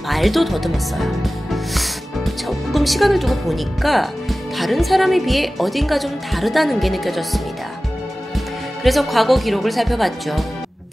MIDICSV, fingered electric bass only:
0, 0, Header, 1, 2, 480
1, 0, Start_track
1, 0, Tempo, 507185
1, 1663, Time_signature, 4, 2, 24, 8
1, 10076, End_track
2, 0, Start_track
2, 0, Title_t, "Fingered electric bass"
2, 0, Program_c, 0, 33
2, 112, Note_on_c, 0, 30, 104
2, 204, Note_off_c, 0, 30, 0
2, 467, Note_on_c, 0, 30, 92
2, 662, Note_off_c, 0, 30, 0
2, 707, Note_on_c, 0, 37, 100
2, 902, Note_off_c, 0, 37, 0
2, 948, Note_on_c, 0, 35, 98
2, 1183, Note_off_c, 0, 35, 0
2, 1183, Note_on_c, 0, 33, 88
2, 1380, Note_off_c, 0, 33, 0
2, 1431, Note_on_c, 0, 33, 82
2, 1665, Note_off_c, 0, 33, 0
2, 1665, Note_on_c, 0, 35, 102
2, 1861, Note_off_c, 0, 35, 0
2, 2035, Note_on_c, 0, 35, 109
2, 2125, Note_off_c, 0, 35, 0
2, 2388, Note_on_c, 0, 37, 100
2, 2583, Note_off_c, 0, 37, 0
2, 2624, Note_on_c, 0, 37, 91
2, 2820, Note_off_c, 0, 37, 0
2, 2869, Note_on_c, 0, 35, 92
2, 3099, Note_off_c, 0, 35, 0
2, 3099, Note_on_c, 0, 33, 95
2, 3297, Note_off_c, 0, 33, 0
2, 3342, Note_on_c, 0, 33, 83
2, 3539, Note_off_c, 0, 33, 0
2, 10076, End_track
0, 0, End_of_file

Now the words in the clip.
말도 더듬었어요. 조금 시간을 두고 보니까 다른 사람에 비해 어딘가 좀 다르다는 게 느껴졌습니다. 그래서 과거 기록을 살펴봤죠.